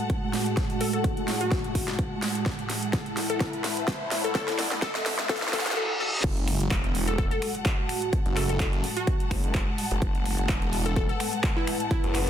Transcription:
0.00 5.73 A2 medium
0.00 5.73 G#3 medium
0.00 5.77 G#3 medium
0.00 2.42 F#4 medium
0.00 5.77 F#5 medium
0.00 5.77 A5 medium
0.00 riser medium
0.10 kick loud
0.10 closed hi-hat medium
0.33 snare medium
0.33 open hi-hat medium
0.46 closed hi-hat soft
0.57 kick loud
0.57 snare medium
0.57 closed hi-hat medium
0.70 closed hi-hat soft
0.81 0.89 A4 medium
0.81 open hi-hat loud
0.93 1.00 A4 medium
0.93 closed hi-hat medium
1.04 kick loud
1.04 closed hi-hat medium
1.17 closed hi-hat soft
1.28 snare medium
1.28 open hi-hat medium
1.41 1.75 F#4 medium
1.41 closed hi-hat medium
1.51 kick loud
1.51 snare medium
1.51 closed hi-hat medium
1.64 closed hi-hat soft
1.75 kick medium
1.75 open hi-hat loud
1.88 snare medium
1.88 closed hi-hat medium
1.99 kick loud
1.99 closed hi-hat medium
2.22 snare medium
2.22 open hi-hat medium
2.35 closed hi-hat soft
2.46 5.73 E4 medium
2.46 kick loud
2.46 snare medium
2.46 closed hi-hat medium
2.59 closed hi-hat soft
2.70 snare medium
2.70 open hi-hat loud
2.83 closed hi-hat medium
2.93 kick loud
2.93 snare medium
2.93 closed hi-hat medium
3.06 closed hi-hat soft
3.17 snare medium
3.17 open hi-hat medium
3.30 3.38 A4 medium
3.30 closed hi-hat medium
3.40 kick loud
3.40 snare medium
3.40 closed hi-hat medium
3.53 closed hi-hat soft
3.64 snare medium
3.64 open hi-hat loud
3.77 closed hi-hat medium
3.88 kick loud
3.88 snare medium
3.88 closed hi-hat medium
4.11 snare medium
4.11 open hi-hat loud
4.24 4.33 A4 medium
4.24 closed hi-hat soft
4.35 4.45 A4 medium
4.35 kick loud
4.35 snare medium
4.35 closed hi-hat medium
4.48 snare medium
4.48 closed hi-hat soft
4.59 snare medium
4.59 open hi-hat loud
4.71 snare medium
4.71 closed hi-hat medium
4.82 4.93 A4 medium
4.82 kick loud
4.82 snare loud
4.82 closed hi-hat medium
4.95 snare medium
4.95 closed hi-hat soft
5.06 snare loud
5.06 open hi-hat medium
5.19 snare medium
5.19 closed hi-hat soft
5.29 5.40 A4 medium
5.29 kick loud
5.29 snare loud
5.29 closed hi-hat medium
5.29 reverse cymbal medium
5.36 snare medium
5.42 snare medium
5.42 closed hi-hat soft
5.48 snare medium
5.53 5.63 A4 medium
5.53 kick medium
5.53 snare loud
5.53 open hi-hat loud
5.60 snare medium
5.66 snare medium
5.66 closed hi-hat medium
5.71 snare medium
5.77 5.87 A4 medium
6.00 6.11 A4 loud
6.24 6.58 F#1 loud
6.24 12.30 A2 medium
6.24 12.30 G#3 medium
6.24 10.01 F#4 medium
6.24 kick loud
6.24 closed hi-hat medium
6.24 crash loud
6.24 impact medium
6.37 closed hi-hat soft
6.48 finger snap medium
6.48 open hi-hat loud
6.60 6.69 F#1 medium
6.60 closed hi-hat medium
6.71 6.93 E1 medium
6.71 12.30 F#5 medium
6.71 kick loud
6.71 clap loud
6.71 closed hi-hat medium
6.84 closed hi-hat soft
6.95 7.29 E1 loud
6.95 open hi-hat medium
7.08 7.16 A4 medium
7.08 closed hi-hat medium
7.18 7.27 A4 medium
7.18 kick loud
7.18 closed hi-hat medium
7.31 7.38 A4 medium
7.31 closed hi-hat soft
7.42 finger snap medium
7.42 open hi-hat loud
7.50 12.30 A5 medium
7.55 closed hi-hat medium
7.66 kick loud
7.66 clap loud
7.66 closed hi-hat medium
7.89 finger snap medium
7.89 open hi-hat medium
8.02 closed hi-hat medium
8.13 kick loud
8.13 closed hi-hat medium
8.26 8.47 F#1 loud
8.26 closed hi-hat soft
8.36 8.45 A4 medium
8.36 finger snap medium
8.36 clap soft
8.36 open hi-hat loud
8.49 8.82 F#1 medium
8.49 8.56 A4 medium
8.49 closed hi-hat medium
8.60 kick loud
8.60 clap loud
8.60 closed hi-hat medium
8.73 closed hi-hat soft
8.84 open hi-hat medium
8.97 9.31 F#4 medium
8.97 closed hi-hat medium
9.07 kick loud
9.07 closed hi-hat medium
9.20 closed hi-hat soft
9.31 9.42 F#1 loud
9.31 finger snap medium
9.31 kick medium
9.31 open hi-hat loud
9.44 9.65 F#1 loud
9.44 closed hi-hat medium
9.55 kick loud
9.55 clap loud
9.55 closed hi-hat medium
9.78 open hi-hat medium
9.91 10.00 F#1 loud
9.91 closed hi-hat medium
10.02 10.36 F#1 loud
10.02 12.30 B4 medium
10.02 kick loud
10.02 closed hi-hat medium
10.15 closed hi-hat soft
10.26 finger snap medium
10.26 open hi-hat loud
10.38 10.47 F#1 medium
10.38 closed hi-hat medium
10.49 10.71 E1 medium
10.49 kick loud
10.49 clap loud
10.49 closed hi-hat medium
10.62 closed hi-hat soft
10.73 11.07 E1 loud
10.73 open hi-hat loud
10.86 10.94 A4 medium
10.86 closed hi-hat medium
10.96 11.05 A4 medium
10.96 kick loud
10.96 closed hi-hat medium
11.09 11.16 A4 medium
11.09 closed hi-hat soft
11.20 finger snap medium
11.20 open hi-hat loud
11.33 closed hi-hat medium
11.44 kick loud
11.44 clap loud
11.44 closed hi-hat medium
11.56 11.75 E4 medium
11.67 finger snap medium
11.67 open hi-hat medium
11.80 closed hi-hat soft
11.91 12.11 E4 medium
11.91 kick loud
11.91 closed hi-hat medium
12.04 12.25 F#1 loud
12.04 closed hi-hat soft
12.15 finger snap medium
12.15 clap soft
12.15 open hi-hat loud

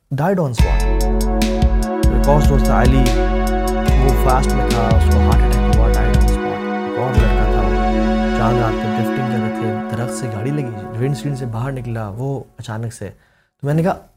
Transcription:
0.58 1.58 F#1 loud
0.58 3.93 F#3 medium
0.58 3.85 A3 medium
0.58 3.85 E4 medium
0.58 7.13 F#4 medium
0.58 3.85 A4 medium
0.58 3.85 C#5 medium
0.58 7.13 F#5 medium
0.58 kick loud
0.58 closed hi-hat medium
0.80 closed hi-hat medium
1.01 closed hi-hat medium
1.21 closed hi-hat medium
1.42 snare loud
1.42 closed hi-hat medium
1.62 1.82 F#1 loud
1.62 kick medium
1.83 closed hi-hat medium
2.03 2.43 F#1 loud
2.03 kick medium
2.03 closed hi-hat medium
2.24 closed hi-hat medium
2.44 2.84 F#1 loud
2.44 kick loud
2.44 closed hi-hat medium
2.65 closed hi-hat medium
2.85 3.84 F#1 loud
2.85 kick loud
2.85 closed hi-hat medium
3.06 snare loud
3.06 closed hi-hat medium
3.47 closed hi-hat medium
3.68 closed hi-hat medium
3.86 4.87 G#1 loud
3.86 7.22 G#3 medium
3.86 7.14 G#3 medium
3.86 7.14 D#4 medium
3.86 7.14 F#4 medium
3.86 7.14 B4 medium
3.86 kick loud
3.86 closed hi-hat medium
3.91 7.14 B4 medium
4.09 closed hi-hat medium
4.29 closed hi-hat medium
4.50 closed hi-hat medium
4.70 snare loud
4.70 closed hi-hat medium
4.91 5.30 D#2 loud
4.91 kick medium
5.11 closed hi-hat medium
5.32 5.72 G#1 loud
5.32 kick medium
5.32 closed hi-hat medium
5.53 closed hi-hat medium
5.73 6.13 G#1 loud
5.73 kick medium
5.73 closed hi-hat medium
5.94 closed hi-hat medium
6.14 6.34 G#1 loud
6.14 kick loud
6.14 closed hi-hat soft
6.14 open hi-hat medium
6.21 closed hi-hat medium
6.28 closed hi-hat medium
7.14 8.77 F#1 loud
7.14 11.68 A3 medium
7.14 11.22 A3 medium
7.14 11.22 E4 medium
7.14 11.22 F#4 medium
7.14 11.68 F#4 medium
7.14 11.22 C#5 medium
7.14 11.22 F#5 medium
7.20 11.68 E5 medium

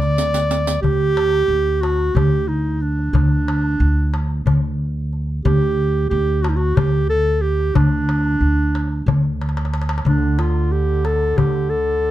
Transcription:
0.00 0.79 D2 medium
0.00 0.81 D5 loud
0.00 riq soft
0.00 darbuka ka soft
0.18 riq medium
0.18 darbuka ka soft
0.34 riq medium
0.51 riq medium
0.67 riq medium
0.82 1.45 D2 medium
0.82 1.83 G4 loud
0.82 darbuka dum medium
1.17 darbuka tek medium
1.48 2.11 D2 medium
1.81 2.17 F#4 medium
1.81 darbuka tek medium
2.15 3.10 D2 medium
2.15 2.50 G4 medium
2.15 darbuka dum medium
2.48 2.83 D#4 medium
2.81 3.14 D4 medium
2.81 darbuka ka soft
2.99 darbuka ka soft
3.13 3.76 D2 medium
3.13 4.43 D4 medium
3.13 darbuka dum medium
3.48 darbuka tek medium
3.80 4.42 D2 medium
4.14 darbuka tek medium
4.46 5.41 D2 medium
4.46 darbuka dum medium
5.13 darbuka ka soft
5.45 6.07 D2 loud
5.45 6.07 G4 medium
5.45 darbuka dum medium
6.10 6.73 D2 medium
6.10 6.44 G4 medium
6.42 6.51 F#4 medium
6.42 darbuka tek medium
6.49 6.58 D#4 medium
6.56 6.77 F#4 medium
6.76 7.72 D2 medium
6.76 7.09 G4 medium
6.76 darbuka dum loud
7.10 7.43 A4 loud
7.41 7.77 G4 medium
7.41 darbuka ka soft
7.60 darbuka ka soft
7.75 8.37 D2 loud
7.75 9.40 D4 medium
7.75 darbuka dum loud
8.09 darbuka tek medium
8.40 9.03 D2 medium
8.40 darbuka ka soft
8.75 darbuka tek medium
9.06 10.02 D2 medium
9.06 darbuka dum medium
9.41 darbuka tek medium
9.49 darbuka ka medium
9.57 darbuka tek medium
9.65 darbuka ka medium
9.74 darbuka tek medium
9.82 darbuka ka medium
9.89 darbuka tek medium
9.98 darbuka ka medium
10.05 11.33 D2 medium
10.05 12.10 D3 medium
10.05 10.40 D4 medium
10.05 darbuka dum medium
10.39 10.74 F4 medium
10.39 darbuka tek medium
10.72 11.07 G4 medium
11.05 11.39 A4 medium
11.05 darbuka tek medium
11.37 12.10 D2 medium
11.37 11.71 G4 medium
11.37 darbuka dum medium
11.70 12.10 A4 medium
11.70 darbuka ka soft
12.03 darbuka ka soft

